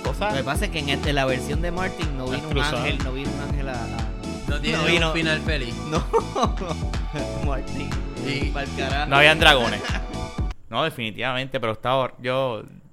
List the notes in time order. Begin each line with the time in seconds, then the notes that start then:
Already playing: A4 F#5 E6
0.05 F#3 C#4 E4, kick, clap
0.18 F#2
0.30 E2 F#3 A3 C#4 E4, open hi-hat
0.54 E2 G3 A3 D4 F#4 G5 D6, kick
0.67 E2
0.79 E2, open hi-hat
0.92 G3 A3 D4 F#4
1.04 kick, clap
1.28 D2 A3 B3 E4 F#4, open hi-hat
1.53 B4, kick
1.65 A3 B3 E4 F#4
1.77 A1, open hi-hat
2.02 A3 B3 E4 F#4, kick, clap
2.26 A1 A3 B3 E4 F#4, open hi-hat
2.51 E2 G3 A3 D4 F#4 A4 G5, kick
2.64 E2, clap
2.76 E2, open hi-hat
2.88 G3 A3 D4 F#4, kick
3.01 kick, clap
3.25 B1 F#3 A3 C#4 E4, open hi-hat
3.50 F#1 E6, kick
3.62 F#3 A3 C#4 E4, muted fingered electric bass stroke
3.74 F#1, open hi-hat
3.98 F#3 A3, kick, clap
4.12 A2
4.23 E2 F#3 A3 C#4 E4, open hi-hat
4.48 E2 G3 A3 D4 F#4 G5 D6, kick
4.61 E2
4.72 E2, open hi-hat
4.85 G3 A3 D4 F#4
4.97 kick, clap
5.21 D2 A3 B3 E4 F#4, open hi-hat
5.46 B4 F#5, kick
5.59 A3 B3 E4 F#4
5.71 A1, open hi-hat
5.95 A3 B3 E4 F#4, kick, clap
6.20 A1 A3 B3 E4 F#4, open hi-hat
6.44 E2 G3 A3 D4 F#4 A4 G5, kick
6.57 E2, clap
6.69 E2, open hi-hat
6.82 G3 A3 D4 F#4, kick
6.94 kick, clap
7.18 B1 F#3 A3 C#4 E4, open hi-hat
7.43 F#5 E6, kick
7.55 F#3 A3 C#4 E4, muted fingered electric bass stroke
7.67 F#1, open hi-hat
7.92 F#2 F#3 A3 C#4 E4, kick, clap
8.05 C#3
8.16 B2 F#3 A3 C#4 E4, open hi-hat
8.41 E2 G3 A3 D4 F#4 G5 D6, kick, crash
8.54 E2
8.66 E2, open hi-hat
8.78 G3 A3 D4 F#4
8.90 kick, clap
9.15 D2 A3 B3 E4 F#4, open hi-hat
9.39 B4, kick
9.52 A3 B3 E4 F#4
9.64 A1, open hi-hat
9.88 A3 B3 F#4, kick, clap
10.13 A1 A3 B3 E4 F#4, open hi-hat
10.38 E2 G3 A3 D4 F#4 A4 G5, kick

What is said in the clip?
cosas. que pasa es que en, este- en la versión de Martin no vino un ángel, no vino un ángel a... a- No tiene No vino- un final feliz. No, Martin. Y Pa'l carajo. No habían dragones. No, definitivamente, pero estaba yo